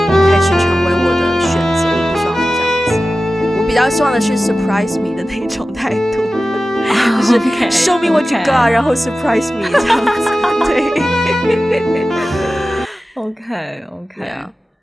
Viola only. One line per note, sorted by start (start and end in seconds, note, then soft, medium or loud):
0.10 0.54 G4 loud
0.52 1.46 F4 medium
1.44 2.16 E4 loud
2.15 2.35 G#4 medium
2.36 2.92 B4 medium
2.90 5.40 A4 medium
5.87 6.33 A4 medium
6.32 7.21 G4 medium
7.20 7.63 F4 medium
7.62 8.49 E4 medium
8.48 8.90 D4 medium
8.89 9.72 E4 medium
9.72 10.95 G#4 medium
11.00 11.46 B4 medium
11.45 12.12 A4 medium
12.10 12.34 F4 medium
12.33 12.86 G4 medium